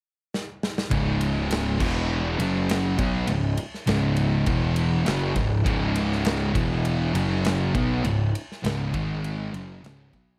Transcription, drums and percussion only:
0.34 snare medium
0.63 snare medium
0.78 snare medium
0.91 kick loud
0.91 ride loud
1.21 ride medium
1.51 snare loud
1.51 ride loud
1.80 kick loud
1.80 crash loud
2.40 ride medium
2.69 snare loud
2.69 ride loud
2.99 kick loud
2.99 ride medium
3.27 ride loud
3.57 ride medium
3.74 snare soft
3.87 snare loud
3.87 ride loud
4.16 ride medium
4.46 kick loud
4.46 ride medium
4.76 ride medium
5.06 snare loud
5.06 ride loud
5.36 kick medium
5.36 ride medium
5.66 kick loud
5.66 ride loud
5.96 ride medium
6.12 snare soft
6.25 snare loud
6.25 ride loud
6.55 kick loud
6.55 ride medium
6.85 ride loud
7.15 ride medium
7.45 snare loud
7.45 ride loud
7.75 kick loud
7.75 ride medium
8.04 ride medium
8.35 ride medium
8.52 snare soft
8.64 snare loud
8.64 ride loud
8.94 kick loud
8.94 ride medium
9.24 ride medium
9.54 ride medium
9.84 snare loud
9.84 ride loud
10.13 kick medium
10.13 ride medium

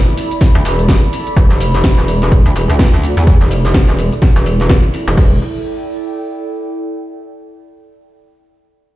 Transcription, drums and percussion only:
0.08 shaker soft
0.17 open hi-hat loud
0.17 shaker medium
0.31 closed hi-hat medium
0.31 shaker soft
0.41 kick loud
0.41 snare medium
0.41 closed hi-hat medium
0.41 shaker soft
0.55 closed hi-hat soft
0.55 shaker soft
0.65 open hi-hat loud
0.65 shaker medium
0.79 closed hi-hat medium
0.79 shaker soft
0.89 kick loud
0.89 snare loud
0.89 closed hi-hat medium
0.89 shaker soft
1.03 shaker soft
1.13 open hi-hat loud
1.13 shaker medium
1.27 closed hi-hat soft
1.27 shaker soft
1.37 kick loud
1.37 closed hi-hat medium
1.37 shaker soft
1.51 closed hi-hat soft
1.51 shaker soft
1.60 open hi-hat loud
1.60 shaker medium
1.74 closed hi-hat medium
1.74 shaker soft
1.84 kick loud
1.84 snare loud
1.84 closed hi-hat medium
1.84 shaker soft
1.99 shaker soft
2.08 open hi-hat loud
2.08 shaker medium
2.22 closed hi-hat medium
2.22 shaker soft
2.32 kick loud
2.32 closed hi-hat medium
2.32 shaker soft
2.46 closed hi-hat soft
2.46 shaker soft
2.56 open hi-hat loud
2.56 shaker medium
2.70 closed hi-hat medium
2.70 shaker soft
2.79 kick loud
2.79 snare loud
2.79 closed hi-hat medium
2.79 shaker soft
2.94 shaker soft
3.03 open hi-hat medium
3.03 shaker medium
3.17 closed hi-hat medium
3.17 shaker soft
3.27 kick loud
3.27 closed hi-hat medium
3.27 shaker soft
3.41 closed hi-hat soft
3.41 shaker soft
3.51 open hi-hat loud
3.51 shaker medium
3.65 closed hi-hat medium
3.65 shaker soft
3.74 kick loud
3.74 snare loud
3.74 closed hi-hat medium
3.74 shaker soft
3.89 shaker soft
3.98 open hi-hat loud
3.98 shaker medium
4.12 closed hi-hat medium
4.12 shaker soft
4.22 kick loud
4.22 snare medium
4.22 closed hi-hat medium
4.22 shaker soft
4.36 closed hi-hat soft
4.36 shaker soft
4.46 open hi-hat loud
4.46 shaker medium
4.60 closed hi-hat medium
4.60 shaker soft
4.69 kick loud
4.69 snare loud
4.69 closed hi-hat medium
4.69 shaker soft
4.84 closed hi-hat soft
4.84 shaker soft
4.94 open hi-hat loud
4.94 shaker medium
5.07 closed hi-hat medium
5.07 shaker soft
5.17 kick loud
5.17 crash medium

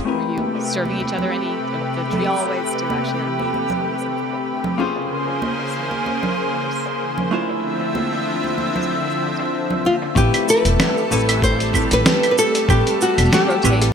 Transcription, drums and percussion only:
0.06 shaker soft
0.23 closed hi-hat soft
0.38 high conga medium
0.38 shaker medium
0.55 closed hi-hat soft
0.55 shaker soft
0.70 shaker soft
0.85 high conga medium
1.00 high conga medium
1.00 shaker medium
1.18 closed hi-hat medium
1.18 low conga medium
1.18 shaker soft
1.33 shaker soft
1.50 closed hi-hat soft
1.81 closed hi-hat medium
2.13 closed hi-hat soft
2.13 low conga medium
2.27 shaker medium
2.44 closed hi-hat medium
2.75 closed hi-hat soft
2.90 high conga medium
2.90 shaker medium
3.07 closed hi-hat soft
3.07 shaker soft
3.39 high conga medium
3.53 high conga medium
3.53 shaker medium
3.70 closed hi-hat medium
3.70 low conga medium
3.70 shaker soft
4.02 closed hi-hat soft
4.16 shaker medium
4.33 closed hi-hat soft
4.48 shaker soft
4.64 closed hi-hat soft
4.64 low conga medium
4.79 high conga medium
4.79 shaker medium
4.96 closed hi-hat soft
4.96 shaker soft
5.28 closed hi-hat soft
5.42 high conga medium
5.42 shaker medium
5.59 closed hi-hat soft
5.59 shaker soft
5.91 high conga soft
6.06 high conga medium
6.06 shaker medium
6.23 closed hi-hat medium
6.23 low conga medium
6.23 shaker soft
6.37 shaker soft
6.54 closed hi-hat soft
6.69 shaker medium
6.86 closed hi-hat soft
6.86 shaker soft
7.17 closed hi-hat soft
7.17 low conga medium
7.32 shaker medium
7.49 closed hi-hat soft
7.49 shaker soft
7.81 closed hi-hat soft
7.95 high conga medium
7.95 shaker medium
8.12 closed hi-hat soft
8.12 shaker soft
8.44 high conga soft
8.58 high conga medium
8.58 shaker medium
8.76 closed hi-hat medium
8.76 low conga medium
8.76 shaker soft
8.90 shaker soft
9.07 closed hi-hat soft
9.22 shaker medium
9.39 closed hi-hat soft
9.39 shaker soft
9.54 shaker soft
9.70 closed hi-hat soft
9.70 low conga medium
9.85 high conga medium
9.85 shaker medium
10.02 closed hi-hat soft
10.02 shaker soft
10.16 kick loud
10.16 shaker soft
10.34 closed hi-hat soft
10.34 claves medium
10.34 shaker soft
10.48 shaker medium
10.65 closed hi-hat medium
10.65 shaker soft
10.80 snare loud
10.80 claves medium
10.80 shaker soft
10.97 shaker soft
11.12 shaker medium
11.29 closed hi-hat medium
11.29 claves medium
11.29 shaker soft
11.42 kick loud
11.42 shaker soft
11.60 closed hi-hat soft
11.60 shaker soft
11.74 kick loud
11.74 claves medium
11.74 shaker medium
11.91 closed hi-hat medium
11.91 shaker soft
12.06 snare loud
12.06 shaker soft
12.23 closed hi-hat soft
12.23 claves medium
12.23 shaker soft
12.38 shaker medium
12.55 closed hi-hat medium
12.55 shaker soft
12.69 kick loud
12.69 claves medium
12.69 shaker soft
12.87 closed hi-hat soft
12.87 shaker soft
13.01 shaker medium
13.18 closed hi-hat medium
13.18 claves medium
13.18 shaker soft
13.33 snare loud
13.33 shaker soft
13.50 shaker soft
13.65 claves medium
13.65 shaker medium
13.82 closed hi-hat medium
13.82 shaker soft

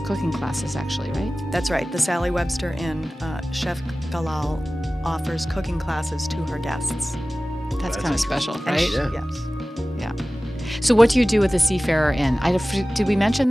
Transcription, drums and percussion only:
0.14 closed hi-hat soft
0.32 snare loud
0.32 closed hi-hat medium
0.57 snare medium
0.74 closed hi-hat medium
1.14 kick loud
1.14 closed hi-hat loud
1.55 kick medium
1.55 open hi-hat medium
1.81 snare soft
1.96 snare loud
1.96 closed hi-hat medium
2.19 kick loud
2.38 kick medium
2.38 closed hi-hat medium
2.79 closed hi-hat medium
3.03 snare medium
3.20 closed hi-hat medium
3.43 closed hi-hat soft
3.61 snare loud
3.61 closed hi-hat medium
3.85 snare soft
4.02 snare soft
4.02 closed hi-hat medium
4.27 snare soft
4.42 kick loud
4.42 closed hi-hat medium
4.66 closed hi-hat soft
4.84 kick loud
4.84 closed hi-hat medium
5.06 closed hi-hat soft
5.25 snare loud
5.25 closed hi-hat medium
5.47 kick loud
5.65 kick medium
5.65 closed hi-hat medium
5.90 snare soft
6.06 closed hi-hat medium
6.31 snare soft
6.47 closed hi-hat medium
6.71 closed hi-hat soft
6.88 snare loud
6.88 closed hi-hat medium
7.14 snare medium
7.30 closed hi-hat medium
7.71 kick loud
7.71 closed hi-hat medium
8.12 kick loud
8.12 open hi-hat medium
8.37 snare soft
8.53 snare loud
8.53 closed hi-hat medium
8.76 kick loud
8.94 kick loud
8.94 closed hi-hat medium
9.35 closed hi-hat loud
9.60 snare soft
9.76 closed hi-hat medium
9.99 closed hi-hat soft
10.18 snare loud
10.18 closed hi-hat medium
10.42 snare soft
10.59 snare soft
10.59 closed hi-hat medium
10.84 snare soft
11.00 kick loud
11.00 closed hi-hat medium
11.23 closed hi-hat soft
11.41 kick loud
11.41 closed hi-hat medium
11.64 closed hi-hat soft
11.82 snare loud
11.82 closed hi-hat medium
12.05 kick loud
12.24 kick loud
12.24 closed hi-hat medium
12.49 snare soft
12.65 closed hi-hat loud
12.90 snare soft
13.06 closed hi-hat medium
13.29 closed hi-hat soft

